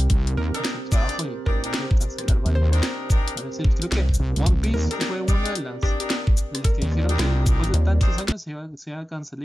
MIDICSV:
0, 0, Header, 1, 7, 480
1, 0, Start_track
1, 0, Key_signature, -3, "minor"
1, 0, Tempo, 545455
1, 86, Time_signature, 4, 2, 24, 8
1, 7324, End_track
2, 0, Start_track
2, 0, Title_t, "Analog synth pad"
2, 0, Program_c, 0, 89
2, 0, Note_on_c, 0, 60, 79
2, 0, Note_on_c, 0, 67, 80
2, 0, Note_on_c, 0, 70, 76
2, 86, Note_on_c, 0, 72, 87
2, 3921, Note_off_c, 0, 72, 0
2, 3932, Note_on_c, 0, 74, 98
2, 7324, Note_off_c, 0, 60, 0
2, 7324, Note_off_c, 0, 67, 0
2, 7324, Note_off_c, 0, 70, 0
2, 7324, Note_off_c, 0, 74, 0
2, 7324, End_track
3, 0, Start_track
3, 0, Title_t, "Synth pluck"
3, 0, Program_c, 1, 84
3, 329, Note_on_c, 1, 70, 94
3, 449, Note_off_c, 1, 70, 0
3, 480, Note_on_c, 1, 70, 91
3, 585, Note_off_c, 1, 70, 0
3, 1287, Note_on_c, 1, 70, 91
3, 1448, Note_off_c, 1, 70, 0
3, 2245, Note_on_c, 1, 72, 93
3, 2343, Note_off_c, 1, 72, 0
3, 2398, Note_on_c, 1, 72, 74
3, 2454, Note_off_c, 1, 72, 0
3, 4169, Note_on_c, 1, 70, 101
3, 4289, Note_off_c, 1, 70, 0
3, 4320, Note_on_c, 1, 70, 89
3, 4425, Note_off_c, 1, 70, 0
3, 5128, Note_on_c, 1, 67, 92
3, 5224, Note_off_c, 1, 67, 0
3, 5281, Note_on_c, 1, 67, 80
3, 5336, Note_off_c, 1, 67, 0
3, 5849, Note_on_c, 1, 70, 93
3, 6009, Note_off_c, 1, 70, 0
3, 6331, Note_on_c, 1, 65, 90
3, 6809, Note_off_c, 1, 65, 0
3, 7324, End_track
4, 0, Start_track
4, 0, Title_t, "Horn section"
4, 0, Program_c, 2, 61
4, 477, Note_on_c, 2, 62, 75
4, 478, Note_on_c, 2, 63, 66
4, 478, Note_on_c, 2, 67, 70
4, 478, Note_on_c, 2, 70, 78
4, 660, Note_off_c, 2, 62, 0
4, 660, Note_off_c, 2, 63, 0
4, 660, Note_off_c, 2, 67, 0
4, 660, Note_off_c, 2, 70, 0
4, 807, Note_on_c, 2, 62, 102
4, 807, Note_on_c, 2, 63, 100
4, 807, Note_on_c, 2, 67, 96
4, 807, Note_on_c, 2, 74, 120
4, 1013, Note_off_c, 2, 62, 0
4, 1013, Note_off_c, 2, 63, 0
4, 1013, Note_off_c, 2, 67, 0
4, 1013, Note_off_c, 2, 74, 0
4, 1287, Note_on_c, 2, 62, 82
4, 1287, Note_on_c, 2, 67, 75
4, 1288, Note_on_c, 2, 63, 76
4, 1288, Note_on_c, 2, 74, 99
4, 1402, Note_off_c, 2, 62, 0
4, 1402, Note_off_c, 2, 63, 0
4, 1402, Note_off_c, 2, 67, 0
4, 1402, Note_off_c, 2, 74, 0
4, 1439, Note_on_c, 2, 62, 84
4, 1439, Note_on_c, 2, 63, 75
4, 1439, Note_on_c, 2, 67, 80
4, 1439, Note_on_c, 2, 70, 95
4, 1621, Note_off_c, 2, 62, 0
4, 1621, Note_off_c, 2, 63, 0
4, 1621, Note_off_c, 2, 67, 0
4, 1621, Note_off_c, 2, 70, 0
4, 2398, Note_on_c, 2, 62, 76
4, 2398, Note_on_c, 2, 63, 69
4, 2398, Note_on_c, 2, 67, 68
4, 2398, Note_on_c, 2, 70, 79
4, 2705, Note_off_c, 2, 62, 0
4, 2705, Note_off_c, 2, 63, 0
4, 2705, Note_off_c, 2, 70, 0
4, 2706, Note_off_c, 2, 67, 0
4, 2726, Note_on_c, 2, 63, 79
4, 2726, Note_on_c, 2, 70, 99
4, 2727, Note_on_c, 2, 62, 90
4, 2727, Note_on_c, 2, 67, 78
4, 2933, Note_off_c, 2, 62, 0
4, 2933, Note_off_c, 2, 63, 0
4, 2933, Note_off_c, 2, 67, 0
4, 2933, Note_off_c, 2, 70, 0
4, 4317, Note_on_c, 2, 63, 68
4, 4317, Note_on_c, 2, 67, 72
4, 4317, Note_on_c, 2, 70, 90
4, 4318, Note_on_c, 2, 62, 77
4, 4500, Note_off_c, 2, 62, 0
4, 4500, Note_off_c, 2, 63, 0
4, 4500, Note_off_c, 2, 67, 0
4, 4500, Note_off_c, 2, 70, 0
4, 4646, Note_on_c, 2, 62, 113
4, 4646, Note_on_c, 2, 63, 101
4, 4646, Note_on_c, 2, 67, 100
4, 4646, Note_on_c, 2, 74, 118
4, 4852, Note_off_c, 2, 62, 0
4, 4852, Note_off_c, 2, 67, 0
4, 4852, Note_off_c, 2, 74, 0
4, 4853, Note_off_c, 2, 63, 0
4, 5125, Note_on_c, 2, 67, 78
4, 5125, Note_on_c, 2, 74, 94
4, 5126, Note_on_c, 2, 62, 90
4, 5126, Note_on_c, 2, 63, 78
4, 5241, Note_off_c, 2, 62, 0
4, 5241, Note_off_c, 2, 63, 0
4, 5241, Note_off_c, 2, 67, 0
4, 5241, Note_off_c, 2, 74, 0
4, 5277, Note_on_c, 2, 62, 86
4, 5277, Note_on_c, 2, 63, 76
4, 5277, Note_on_c, 2, 67, 76
4, 5277, Note_on_c, 2, 70, 92
4, 5460, Note_off_c, 2, 62, 0
4, 5460, Note_off_c, 2, 63, 0
4, 5460, Note_off_c, 2, 67, 0
4, 5460, Note_off_c, 2, 70, 0
4, 6236, Note_on_c, 2, 62, 79
4, 6236, Note_on_c, 2, 67, 69
4, 6237, Note_on_c, 2, 63, 69
4, 6237, Note_on_c, 2, 70, 84
4, 6545, Note_off_c, 2, 62, 0
4, 6545, Note_off_c, 2, 63, 0
4, 6545, Note_off_c, 2, 67, 0
4, 6545, Note_off_c, 2, 70, 0
4, 6566, Note_on_c, 2, 62, 89
4, 6566, Note_on_c, 2, 63, 79
4, 6566, Note_on_c, 2, 67, 83
4, 6566, Note_on_c, 2, 70, 96
4, 6772, Note_off_c, 2, 63, 0
4, 6772, Note_off_c, 2, 67, 0
4, 6772, Note_off_c, 2, 70, 0
4, 6773, Note_off_c, 2, 62, 0
4, 7046, Note_on_c, 2, 62, 91
4, 7047, Note_on_c, 2, 63, 84
4, 7047, Note_on_c, 2, 67, 82
4, 7047, Note_on_c, 2, 72, 100
4, 7199, Note_off_c, 2, 62, 0
4, 7199, Note_off_c, 2, 63, 0
4, 7199, Note_off_c, 2, 67, 0
4, 7199, Note_off_c, 2, 72, 0
4, 7324, End_track
5, 0, Start_track
5, 0, Title_t, "Analog synth bass"
5, 0, Program_c, 3, 38
5, 3447, Note_on_c, 3, 36, 95
5, 3673, Note_off_c, 3, 36, 0
5, 6807, Note_on_c, 3, 39, 101
5, 7033, Note_off_c, 3, 39, 0
5, 7324, End_track
6, 0, Start_track
6, 0, Title_t, "Wobble bass"
6, 0, Program_c, 4, 39
6, 87, Note_on_c, 4, 36, 96
6, 313, Note_off_c, 4, 36, 0
6, 327, Note_on_c, 4, 39, 99
6, 454, Note_off_c, 4, 39, 0
6, 2159, Note_on_c, 4, 39, 95
6, 2473, Note_off_c, 4, 39, 0
6, 3688, Note_on_c, 4, 36, 101
6, 3815, Note_off_c, 4, 36, 0
6, 3838, Note_on_c, 4, 36, 102
6, 3913, Note_off_c, 4, 36, 0
6, 3928, Note_on_c, 4, 36, 99
6, 4153, Note_off_c, 4, 36, 0
6, 4168, Note_on_c, 4, 39, 101
6, 4295, Note_off_c, 4, 39, 0
6, 5998, Note_on_c, 4, 39, 95
6, 6313, Note_off_c, 4, 39, 0
6, 6327, Note_on_c, 4, 36, 99
6, 6793, Note_off_c, 4, 36, 0
6, 7288, Note_on_c, 4, 36, 103
6, 7324, Note_off_c, 4, 36, 0
6, 7324, End_track
7, 0, Start_track
7, 0, Title_t, "Drums"
7, 86, Note_on_c, 9, 42, 62
7, 87, Note_on_c, 9, 36, 110
7, 174, Note_off_c, 9, 42, 0
7, 175, Note_off_c, 9, 36, 0
7, 239, Note_on_c, 9, 42, 37
7, 327, Note_off_c, 9, 42, 0
7, 479, Note_on_c, 9, 42, 51
7, 567, Note_off_c, 9, 42, 0
7, 568, Note_on_c, 9, 38, 119
7, 568, Note_on_c, 9, 42, 66
7, 656, Note_off_c, 9, 38, 0
7, 656, Note_off_c, 9, 42, 0
7, 808, Note_on_c, 9, 36, 116
7, 808, Note_on_c, 9, 82, 66
7, 896, Note_off_c, 9, 36, 0
7, 896, Note_off_c, 9, 82, 0
7, 960, Note_on_c, 9, 42, 50
7, 1048, Note_off_c, 9, 42, 0
7, 1048, Note_on_c, 9, 42, 63
7, 1136, Note_off_c, 9, 42, 0
7, 1287, Note_on_c, 9, 36, 61
7, 1289, Note_on_c, 9, 37, 39
7, 1375, Note_off_c, 9, 36, 0
7, 1377, Note_off_c, 9, 37, 0
7, 1441, Note_on_c, 9, 42, 53
7, 1528, Note_off_c, 9, 42, 0
7, 1528, Note_on_c, 9, 38, 119
7, 1528, Note_on_c, 9, 42, 67
7, 1616, Note_off_c, 9, 38, 0
7, 1616, Note_off_c, 9, 42, 0
7, 1679, Note_on_c, 9, 36, 108
7, 1767, Note_off_c, 9, 36, 0
7, 1770, Note_on_c, 9, 82, 65
7, 1858, Note_off_c, 9, 82, 0
7, 1922, Note_on_c, 9, 37, 50
7, 1922, Note_on_c, 9, 42, 52
7, 2007, Note_on_c, 9, 36, 117
7, 2010, Note_off_c, 9, 37, 0
7, 2010, Note_off_c, 9, 42, 0
7, 2010, Note_on_c, 9, 42, 68
7, 2095, Note_off_c, 9, 36, 0
7, 2098, Note_off_c, 9, 42, 0
7, 2163, Note_on_c, 9, 42, 37
7, 2251, Note_off_c, 9, 42, 0
7, 2402, Note_on_c, 9, 42, 50
7, 2490, Note_off_c, 9, 42, 0
7, 2490, Note_on_c, 9, 38, 118
7, 2490, Note_on_c, 9, 42, 65
7, 2578, Note_off_c, 9, 38, 0
7, 2578, Note_off_c, 9, 42, 0
7, 2727, Note_on_c, 9, 36, 104
7, 2729, Note_on_c, 9, 82, 70
7, 2815, Note_off_c, 9, 36, 0
7, 2817, Note_off_c, 9, 82, 0
7, 2882, Note_on_c, 9, 42, 53
7, 2968, Note_off_c, 9, 42, 0
7, 2968, Note_on_c, 9, 42, 64
7, 3056, Note_off_c, 9, 42, 0
7, 3207, Note_on_c, 9, 36, 105
7, 3295, Note_off_c, 9, 36, 0
7, 3359, Note_on_c, 9, 42, 51
7, 3447, Note_off_c, 9, 42, 0
7, 3448, Note_on_c, 9, 38, 119
7, 3448, Note_on_c, 9, 42, 64
7, 3536, Note_off_c, 9, 38, 0
7, 3536, Note_off_c, 9, 42, 0
7, 3598, Note_on_c, 9, 36, 62
7, 3644, Note_on_c, 9, 82, 70
7, 3686, Note_off_c, 9, 36, 0
7, 3732, Note_off_c, 9, 82, 0
7, 3839, Note_on_c, 9, 42, 54
7, 3926, Note_on_c, 9, 36, 112
7, 3927, Note_off_c, 9, 42, 0
7, 3928, Note_on_c, 9, 42, 66
7, 4014, Note_off_c, 9, 36, 0
7, 4016, Note_off_c, 9, 42, 0
7, 4080, Note_on_c, 9, 42, 36
7, 4168, Note_off_c, 9, 42, 0
7, 4320, Note_on_c, 9, 42, 52
7, 4408, Note_off_c, 9, 42, 0
7, 4409, Note_on_c, 9, 38, 115
7, 4409, Note_on_c, 9, 42, 63
7, 4497, Note_off_c, 9, 38, 0
7, 4497, Note_off_c, 9, 42, 0
7, 4647, Note_on_c, 9, 36, 103
7, 4649, Note_on_c, 9, 82, 69
7, 4735, Note_off_c, 9, 36, 0
7, 4737, Note_off_c, 9, 82, 0
7, 4800, Note_on_c, 9, 42, 53
7, 4888, Note_off_c, 9, 42, 0
7, 4888, Note_on_c, 9, 42, 64
7, 4976, Note_off_c, 9, 42, 0
7, 5127, Note_on_c, 9, 36, 58
7, 5129, Note_on_c, 9, 37, 44
7, 5215, Note_off_c, 9, 36, 0
7, 5217, Note_off_c, 9, 37, 0
7, 5280, Note_on_c, 9, 42, 53
7, 5368, Note_off_c, 9, 42, 0
7, 5368, Note_on_c, 9, 38, 116
7, 5368, Note_on_c, 9, 42, 68
7, 5456, Note_off_c, 9, 38, 0
7, 5456, Note_off_c, 9, 42, 0
7, 5518, Note_on_c, 9, 36, 110
7, 5606, Note_off_c, 9, 36, 0
7, 5609, Note_on_c, 9, 82, 65
7, 5697, Note_off_c, 9, 82, 0
7, 5761, Note_on_c, 9, 37, 53
7, 5761, Note_on_c, 9, 42, 53
7, 5846, Note_on_c, 9, 36, 115
7, 5848, Note_off_c, 9, 42, 0
7, 5848, Note_on_c, 9, 42, 69
7, 5849, Note_off_c, 9, 37, 0
7, 5934, Note_off_c, 9, 36, 0
7, 5936, Note_off_c, 9, 42, 0
7, 5998, Note_on_c, 9, 42, 38
7, 6086, Note_off_c, 9, 42, 0
7, 6089, Note_on_c, 9, 37, 40
7, 6177, Note_off_c, 9, 37, 0
7, 6240, Note_on_c, 9, 42, 53
7, 6328, Note_off_c, 9, 42, 0
7, 6330, Note_on_c, 9, 38, 119
7, 6330, Note_on_c, 9, 42, 68
7, 6418, Note_off_c, 9, 38, 0
7, 6418, Note_off_c, 9, 42, 0
7, 6567, Note_on_c, 9, 36, 109
7, 6569, Note_on_c, 9, 42, 38
7, 6569, Note_on_c, 9, 82, 65
7, 6655, Note_off_c, 9, 36, 0
7, 6657, Note_off_c, 9, 42, 0
7, 6657, Note_off_c, 9, 82, 0
7, 6720, Note_on_c, 9, 42, 54
7, 6808, Note_off_c, 9, 42, 0
7, 6810, Note_on_c, 9, 42, 70
7, 6898, Note_off_c, 9, 42, 0
7, 7047, Note_on_c, 9, 36, 106
7, 7049, Note_on_c, 9, 42, 37
7, 7135, Note_off_c, 9, 36, 0
7, 7137, Note_off_c, 9, 42, 0
7, 7200, Note_on_c, 9, 42, 57
7, 7288, Note_off_c, 9, 42, 0
7, 7288, Note_on_c, 9, 38, 118
7, 7288, Note_on_c, 9, 42, 72
7, 7324, Note_off_c, 9, 38, 0
7, 7324, Note_off_c, 9, 42, 0
7, 7324, End_track
0, 0, End_of_file